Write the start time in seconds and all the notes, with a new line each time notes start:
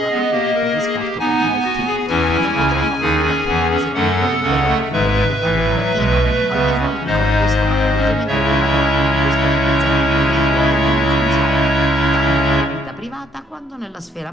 Already playing: G#4 D#5
0.11 B3
0.32 A#3 G4
0.55 A#4
0.77 G#4
0.99 G4
1.20 B3 D#4 G#5
1.64 F#4
1.86 G#4
2.08 E2 E3 C#4 E4 G#5
2.53 C#2 C#3
3.01 D#2 D#3 D#4 G#4
3.24 C#4
3.47 E2 E3 B3
3.70 C#4
3.94 F#2 F#3 A3 A4 F#5
4.19 B3
4.42 C#2 C#3 C#4
4.67 A3
4.92 G#1 G#2 G#3 B4 E5
5.43 A1 A2 E3
5.69 F#3
5.96 B1 B2 G#3
6.23 A3
6.51 C#2 C#3 B3
6.79 C#4
7.07 G#1 G#2 D#4 C5 D#5
7.65 C4
7.96 C#4
8.27 C#2 C#3 G#3 C#4 E4 C#5 E5